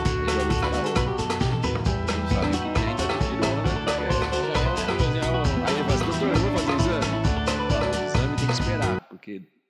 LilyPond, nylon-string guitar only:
\new Staff \with { instrumentName = "Nylon-string guitar" } { \time 4/4 \key e \minor \tempo 4 = 133 << { r8 d'8 d'8 b16 d'16 r8 b8 dis'8 fis'8 | <e g b g'>8 g8 b8 b8 r8 a8 cis'8 r8 | r8 d'8 fis'8 fis'8 r4 dis'8 fis'8 | r8 g8 b8 b8 r8 a8 cis'8 e'8 |
r8 d'8 e'16 fis'16 fis'8 r8 b8 dis'8 fis'8 | } \\ { d4. a8 b,4. dis8 | e,4. e8 a,4. e8 | d4. a8 b,4. r8 | e,4. e8 a,4. e8 |
d4. a8 b,4. dis8 | } >> }